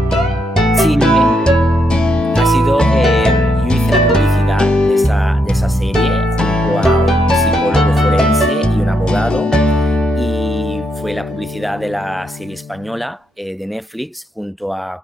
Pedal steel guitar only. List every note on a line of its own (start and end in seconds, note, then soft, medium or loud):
0.00 0.55 G4 medium
0.00 0.55 B4 medium
0.00 0.56 E5 medium
1.01 1.26 G4 medium
1.01 1.27 B4 medium
1.01 2.35 E5 medium
1.26 2.34 A4 medium
1.26 2.35 C#5 medium
2.79 4.13 A4 medium
2.79 3.06 C#5 medium
2.79 4.14 E5 medium
3.06 4.14 B4 medium
4.15 5.93 G4 medium
4.15 5.93 B4 medium
4.15 4.42 E5 medium
4.42 5.94 D5 medium
6.39 7.72 E4 medium
6.39 7.73 A4 medium
6.39 7.73 C#5 medium
7.74 7.99 E4 medium
7.74 9.52 A4 medium
7.74 7.96 C#5 medium
7.96 9.51 F#4 medium
7.96 9.53 D5 medium
9.52 12.51 F#4 medium
9.52 12.52 A4 medium
9.52 12.53 D5 medium